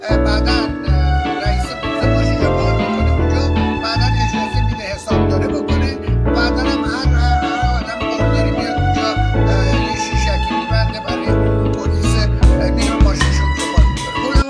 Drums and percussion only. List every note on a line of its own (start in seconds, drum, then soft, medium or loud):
12.43 kick loud
12.43 closed hi-hat medium
12.81 closed hi-hat medium
13.01 kick medium
13.20 cross-stick medium
13.20 closed hi-hat medium
13.59 closed hi-hat medium
13.77 kick medium
13.77 cross-stick soft
13.97 closed hi-hat medium
14.35 kick medium
14.35 closed hi-hat medium